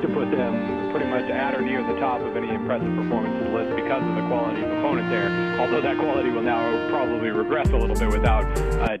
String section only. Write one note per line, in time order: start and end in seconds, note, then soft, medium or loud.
0.00 2.80 A#2 medium
0.00 7.65 A#3 medium
0.00 4.74 G4 medium
0.11 2.80 A5 medium
2.81 7.65 D#3 medium
3.69 7.66 A#4 medium
4.00 8.87 F4 medium
7.66 8.87 D3 medium
7.89 8.87 A#3 medium